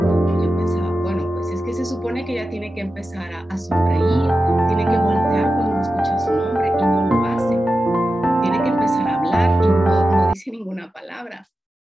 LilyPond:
<<
  \new Staff \with { instrumentName = "Grand piano" } { \time 3/4 \key f \major \tempo 4 = 53 r2. | a''16 a'16 g''16 a''16 g''16 a''16 g''16 f''16 g''16 a'16 g''16 a''16 | c'''16 c''16 a''16 c'''16 a''16 bes''16 a''16 g''16 a''16 a'16 g''16 a''16 | }
  \new Staff \with { instrumentName = "Grand piano" } { \clef bass \time 3/4 \key f \major <f, f a d' g'>2. | \tuplet 3/2 { f,8 c8 f8 a8 d'4 r4 d'8 } | \tuplet 3/2 { bes,8 bes8 f8 c'8 d'4 f,8 g4 } | }
  \new Staff \with { instrumentName = "Clarinet" } { \time 3/4 \key f \major f'2 r4 | r2. | r2. | }
>>